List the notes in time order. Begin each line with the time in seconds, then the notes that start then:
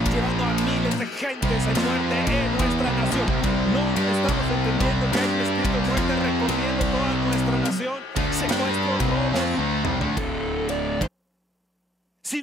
Already playing: A#1 A#2 F3 A#3
0.06 kick, ride
0.58 ride
0.91 ride
1.42 C2 C3 G3 C4, kick, ride
1.75 F2 F3 C4 F4, snare, ride
2.27 A#1 A#2 F3 A#3, kick, ride
2.59 E2 E3 B3, kick, ride
2.86 C2 C3 G3
3.11 A#1 A#2 F3, ride
3.28 C2 C3 G3, kick
3.43 C2 C3 G3 C4, kick, ride
3.95 G2 G3 D4 G4, ride
4.28 C2 C3 G3 C4, kick, ride
4.79 C2 C3 G3 C4, kick, ride
5.12 G2 G3 D4 G4, snare, ride
5.63 C2 C3 G3 C4, kick, ride
5.83 snare
5.97 F2 F3 C4 F4, kick, ride
6.48 C2 C3 G3 C4, ride
6.81 kick, ride
7.33 ride
7.65 ride
8.16 D2 D3 A3 D4, kick, ride
8.48 G2 G3 D4 G4, snare, ride
9.00 C2 C3 G3 C4, kick, ride
9.32 F2 F3 C4, snare
9.58 D2 D3 A3
9.84 C2 C3 G3, mid tom
10.00 D2 D3 A3, floor tom
10.17 D1 D2 A2 D3 A4, kick, ride
10.69 D5, ride
11.01 G#1 G#2 D#3 C5, kick, ride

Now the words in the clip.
llevando a miles de gentes en muerte en nuestra nación. No estamos entendiendo que hay un espíritu de muerte recorriendo toda nuestra nación, secuestros, robos. Si